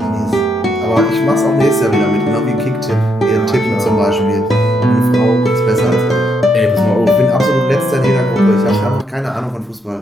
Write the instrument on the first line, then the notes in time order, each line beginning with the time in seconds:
steel-string acoustic guitar
Already playing: A3 B3
0.00 F#2
0.33 G4
0.64 F#4
0.96 D3 E4
1.29 A3
1.60 G4
1.93 D3 F#4
2.26 D4
2.58 D4
2.89 A2
3.21 G4
3.54 A4
3.86 F#2
4.18 G2
4.50 A2 B4
4.82 B2
5.14 B4
5.46 A4
5.78 B2 B4
5.86 C5
5.92 B4
6.10 C5
6.43 D5
6.77 F#3
7.07 D5
7.40 C5
7.73 E3
8.04 F#3 B4
8.36 G3 A4
8.68 G#2 B4